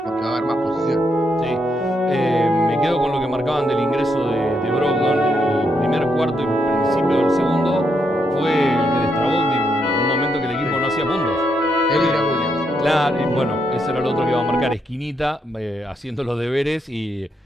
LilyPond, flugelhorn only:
\new Staff \with { instrumentName = "Flugelhorn" } { \time 3/4 \key d \major \tempo 4 = 86 e'4 a'8 gis'8 fis'4 | gis'4. r8 a'8 e'8 | fis'2 g'4 | e'4 e'4 d'4 |
cis'4 cis'4 d'8 r8 | e'2. | d'4 fis'4 gis'4 | }